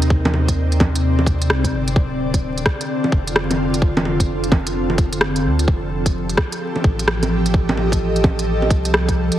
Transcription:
Already playing: sub bass D#2, ambient pad C3 C4 D#4 A#4 D5
0.02 closed hi-hat
0.10 kick
0.25 low bongo
0.34 low bongo
0.48 kick, closed hi-hat
0.72 closed hi-hat
0.80 kick, low bongo
0.95 closed hi-hat
1.19 low bongo
1.26 kick, closed hi-hat
1.42 closed hi-hat
1.50 sub bass C2, cross-stick
1.64 kick, closed hi-hat
1.73 sub bass G1
1.88 closed hi-hat
1.96 sub bass D1, ambient pad D3, kick
2.34 kick, closed hi-hat
2.47 ambient pad F4 A4
2.58 closed hi-hat
2.66 kick, cross-stick
2.81 closed hi-hat
3.04 low bongo
3.12 sub bass F1, kick
3.27 closed hi-hat
3.36 cross-stick
3.51 closed hi-hat, low bongo
3.74 closed hi-hat
3.82 kick
3.97 low bongo
4.05 low bongo
4.20 kick, closed hi-hat
4.44 closed hi-hat
4.52 kick, low bongo
4.67 closed hi-hat
4.90 low bongo
4.98 kick, closed hi-hat
5.13 closed hi-hat
5.21 cross-stick
5.36 closed hi-hat
5.45 sub bass D2
5.59 closed hi-hat
5.68 sub bass F1, ambient pad F3, kick
5.88 ambient pad G4
6.06 kick, closed hi-hat
6.29 closed hi-hat
6.37 kick, cross-stick
6.52 closed hi-hat
6.76 low bongo
6.84 sub bass A1, kick
6.99 closed hi-hat
7.08 cross-stick
7.23 closed hi-hat, low bongo
7.37 ambient pad D#5
7.46 closed hi-hat
7.54 kick
7.69 low bongo
7.77 low bongo
7.92 kick, closed hi-hat
8.16 closed hi-hat
8.24 kick, low bongo
8.39 closed hi-hat
8.62 low bongo
8.70 sub bass C2, kick, closed hi-hat
8.85 closed hi-hat
8.94 cross-stick
9.09 kick, closed hi-hat
9.32 closed hi-hat

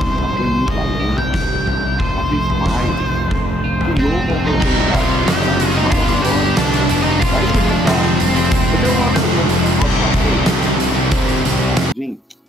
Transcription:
Already playing: clean electric guitar C3 G3, lead electric guitar C5
0.01 picked electric bass C2, clean electric guitar C4, kick
0.18 floor tom
0.33 picked electric bass C2, clean electric guitar D#3, lead electric guitar C5
0.67 picked electric bass C2, clean electric guitar G3, lead electric guitar D#5, kick, floor tom
1.00 picked electric bass C2, clean electric guitar G4
1.18 lead electric guitar G5, floor tom
1.33 picked electric bass C2, clean electric guitar G3, kick, snare
1.66 picked electric bass C2, clean electric guitar G4, floor tom
1.99 picked electric bass F1, clean electric guitar F3, lead electric guitar C5, kick, floor tom
2.31 picked electric bass F1, clean electric guitar A3
2.50 floor tom
2.64 picked electric bass F1, clean electric guitar C4, kick, snare
2.83 floor tom, mid tom
2.98 picked electric bass F1, clean electric guitar F3
3.30 picked electric bass F1, clean electric guitar A3, kick, floor tom
3.64 picked electric bass F1, clean electric guitar F4
3.81 floor tom
3.96 picked electric bass F1, clean electric guitar A3, lead electric guitar C4 C5, kick
4.28 picked electric bass F1, clean electric guitar F4, floor tom
4.47 lead electric guitar D#4 D#5
4.60 picked electric bass C2, distorted electric guitar C3 G3 C4 D#4 G4, kick, crash
4.94 distorted electric guitar G3 C4 D#4 G4, lead electric guitar F4 F5, kick, closed hi-hat
5.26 picked electric bass F#1, distorted electric guitar C3 G3 C4 D#4 G4, lead electric guitar G4 G5, snare, closed hi-hat
5.42 distorted electric guitar C4 D#4 G4, closed hi-hat
5.58 muted distorted electric guitar stroke, closed hi-hat
5.75 distorted electric guitar C4 D#4 G4, lead electric guitar D#4 D#5
5.90 picked electric bass G1, distorted electric guitar G2 D3 G3 B3 D4, lead electric guitar F4 F5, kick, closed hi-hat
5.95 distorted electric guitar G4
6.08 distorted electric guitar G3 B3 D4 G4, closed hi-hat
6.22 picked electric bass G1, lead electric guitar G4 G5, closed hi-hat
6.55 picked electric bass C2, distorted electric guitar G2 D3 G3 B3 D4, lead electric guitar D4 D5, snare, closed hi-hat
6.60 distorted electric guitar G4
6.72 distorted electric guitar G3 B3 D4 G4, closed hi-hat
6.88 picked electric bass F1, distorted electric guitar G3 B3 D4 G4, closed hi-hat
7.02 lead electric guitar D#4 D#5, distorted electric guitar G4
7.06 distorted electric guitar G3 B3 D4
7.20 distorted electric guitar F3 G#3 C4 F4, lead electric guitar F4 F5, kick, closed hi-hat
7.54 picked electric bass F1, distorted electric guitar F3 G#3 C4 F4, kick, closed hi-hat
7.68 lead electric guitar D4 D5
7.85 picked electric bass F1, distorted electric guitar F3 G#3 C4 F4, lead electric guitar C4 C5, snare, closed hi-hat
8.02 distorted electric guitar G#3 C4 F4
8.18 picked electric bass F1, muted distorted electric guitar stroke, closed hi-hat
8.35 distorted electric guitar G#3 C4 F4, closed hi-hat
8.51 picked electric bass F1, distorted electric guitar F3 G#3 C4 F4, kick, closed hi-hat
8.66 distorted electric guitar G#3 C4 F4
8.85 picked electric bass F1, closed hi-hat
9.14 picked electric bass F1, distorted electric guitar F3 G#3 C4 F4, snare, closed hi-hat
9.29 distorted electric guitar G#3 C4 F4
9.46 picked electric bass F1, distorted electric guitar F3 G#3 C4 F4, closed hi-hat
9.62 distorted electric guitar G#3 C4 F4, closed hi-hat
9.81 picked electric bass C2, distorted electric guitar C3 D#3 G3 C4 G4, kick, crash
10.13 distorted electric guitar D#3 G3 C4 G4, kick, closed hi-hat
10.45 picked electric bass C2, distorted electric guitar C3 D#3 G3 C4 G4, snare, closed hi-hat
10.61 distorted electric guitar G3 C4 G4, closed hi-hat
10.78 muted distorted electric guitar stroke, closed hi-hat
10.94 distorted electric guitar G3 C4 G4
11.09 picked electric bass C3, distorted electric guitar D#3 G3 C4 G4, kick, closed hi-hat
11.27 distorted electric guitar G3 C4 G4, closed hi-hat
11.44 picked electric bass C2, closed hi-hat
11.76 picked electric bass F2, distorted electric guitar C3 D#3 G3 C4 G4, snare, closed hi-hat

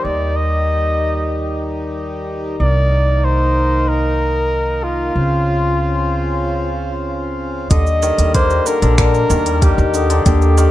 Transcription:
Already playing: harmonium D#3 G3 D#4
0.04 upright bass D#2, flugelhorn D5
0.36 flugelhorn D#5
2.60 upright bass C2, harmonium A#3 D#4, flugelhorn D5
3.24 flugelhorn C5
3.88 flugelhorn A#4
4.84 flugelhorn F4
5.15 upright bass C#2, harmonium C#3 C4 F4
7.70 upright bass D#2, hammered dulcimer D3, harmonium G3, flugelhorn D#5, vibraphone D#5, kick, closed hi-hat, cabasa
7.87 cabasa
8.03 hammered dulcimer D#3, vibraphone D5, cabasa
8.18 upright bass D#2, hammered dulcimer G3, closed hi-hat, cabasa
8.34 hammered dulcimer A#3, flugelhorn C5, vibraphone G5, kick, closed hi-hat, cabasa
8.50 cabasa
8.66 hammered dulcimer D3, flugelhorn A#4, vibraphone A#4, cabasa
8.82 upright bass A#1, hammered dulcimer D3, closed hi-hat, cabasa
8.98 hammered dulcimer D3, flugelhorn A#4, vibraphone D5, finger snap, kick, closed hi-hat, cabasa
9.14 cabasa
9.30 upright bass D#2, hammered dulcimer D#3, vibraphone A#5, cabasa
9.46 hammered dulcimer G3, closed hi-hat, cabasa
9.62 hammered dulcimer A#3, flugelhorn G4, vibraphone D#5, kick, closed hi-hat, cabasa
9.78 upright bass D#2, cabasa
9.94 hammered dulcimer D3, vibraphone D#6, cabasa
10.10 hammered dulcimer D3, closed hi-hat, cabasa
10.26 upright bass D#2, hammered dulcimer D3, flugelhorn G4, vibraphone G5, kick, closed hi-hat, cabasa
10.42 cabasa
10.58 hammered dulcimer D#3, vibraphone G5, cabasa

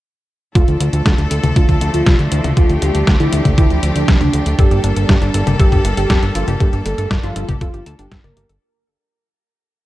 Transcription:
0.55 analog synth bass D2, string section F3 A3 D4 A4, analog synth lead F4, kick, closed hi-hat
0.68 analog synth bass D2, closed hi-hat
0.81 analog synth bass D2, closed hi-hat
0.93 analog synth bass D2, closed hi-hat
1.06 analog synth bass D2, kick, snare, closed hi-hat
1.18 analog synth bass D2, closed hi-hat
1.31 analog synth bass D2, closed hi-hat
1.44 analog synth bass D2, closed hi-hat, high tom
1.56 analog synth bass D2, analog synth lead F4, kick, closed hi-hat
1.69 analog synth bass D2, kick, closed hi-hat
1.81 analog synth bass D2, closed hi-hat
1.94 analog synth bass D2, analog synth lead F4, closed hi-hat
2.06 analog synth bass C2, kick, snare, closed hi-hat
2.19 analog synth bass D2, closed hi-hat
2.32 analog synth bass D2, analog synth lead E4, closed hi-hat
2.44 analog synth bass D2, closed hi-hat, high tom
2.57 analog synth bass D2, analog synth lead F4, string section G4, kick, closed hi-hat
2.70 analog synth bass D2, closed hi-hat
2.82 analog synth bass D2, analog synth lead G4, closed hi-hat
2.95 analog synth bass D2, closed hi-hat
3.07 analog synth bass D2, kick, snare, closed hi-hat
3.20 analog synth bass D2, analog synth lead E4, closed hi-hat
3.33 analog synth bass D2, closed hi-hat
3.45 analog synth bass D2, kick, closed hi-hat, high tom
3.58 analog synth bass D2, analog synth lead E4, kick, closed hi-hat
3.70 analog synth bass D2, closed hi-hat
3.83 analog synth bass D2, closed hi-hat
3.96 analog synth bass D2, analog synth lead D4, closed hi-hat
4.08 analog synth bass C2, kick, snare, closed hi-hat
4.21 analog synth bass D2, analog synth lead D4, closed hi-hat, high tom
4.33 analog synth bass D2, closed hi-hat
4.46 analog synth bass D2, closed hi-hat
4.59 analog synth bass G1, string section G3 A#3 A4, analog synth lead G4, synth arpeggio sound A4, kick, closed hi-hat
4.71 analog synth bass G1, synth arpeggio sound G4, closed hi-hat
4.84 analog synth bass G1, synth arpeggio sound D4, closed hi-hat
4.97 analog synth bass G1, synth arpeggio sound A4, closed hi-hat
5.09 analog synth bass G1, synth arpeggio sound G4, kick, snare, closed hi-hat
5.22 analog synth bass G1, synth arpeggio sound D4, closed hi-hat
5.34 analog synth bass G1, synth arpeggio sound A4, closed hi-hat
5.47 analog synth bass G1, synth arpeggio sound G4, closed hi-hat, high tom
5.60 analog synth bass G1, analog synth lead G4, synth arpeggio sound A4, kick, closed hi-hat
5.72 analog synth bass G1, synth arpeggio sound G4, kick, closed hi-hat
5.85 analog synth bass G1, synth arpeggio sound D4, closed hi-hat
5.97 analog synth bass G1, analog synth lead G4, synth arpeggio sound A4, closed hi-hat
6.10 analog synth bass F1, synth arpeggio sound G4, kick, snare, closed hi-hat
6.23 analog synth bass G1, synth arpeggio sound D4, closed hi-hat
6.35 analog synth bass G1, analog synth lead F4, synth arpeggio sound A4, closed hi-hat
6.48 analog synth bass G1, synth arpeggio sound G4, closed hi-hat, high tom
6.60 analog synth bass G1, analog synth lead G4, synth arpeggio sound A4, kick, closed hi-hat
6.73 analog synth bass G1, synth arpeggio sound G4, closed hi-hat
6.86 analog synth bass G1, synth arpeggio sound D4, analog synth lead A4, closed hi-hat
6.98 analog synth bass G1, synth arpeggio sound A4, closed hi-hat
7.11 analog synth bass G1, synth arpeggio sound G4, kick, snare, closed hi-hat
7.23 analog synth bass G1, synth arpeggio sound D4, analog synth lead F4, closed hi-hat
7.36 analog synth bass G1, synth arpeggio sound A4, closed hi-hat
7.49 analog synth bass G1, synth arpeggio sound G4, kick, closed hi-hat, high tom
7.61 analog synth bass F1, analog synth lead F4, synth arpeggio sound A4, kick, closed hi-hat
7.74 analog synth bass G1, synth arpeggio sound G4, closed hi-hat
7.86 analog synth bass D2, synth arpeggio sound A5, closed hi-hat
7.99 analog synth bass G1, synth arpeggio sound D4, analog synth lead G4, closed hi-hat
8.12 analog synth bass G1, synth arpeggio sound A4, kick, snare, closed hi-hat
8.24 analog synth bass G1, analog synth lead A#4, synth arpeggio sound D5, closed hi-hat, high tom
8.37 analog synth bass G1, synth arpeggio sound G4, closed hi-hat
8.49 analog synth bass G1, synth arpeggio sound A4, closed hi-hat

